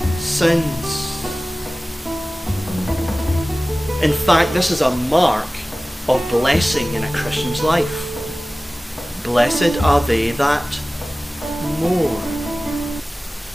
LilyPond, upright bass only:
\new Staff \with { instrumentName = "Upright bass" } { \clef bass \time 4/4 \tempo 4 = 74 d2 r4 g,16 fis,16 e,16 d,16 | d,2 r2 | d2 r2 | d,2 r2 | }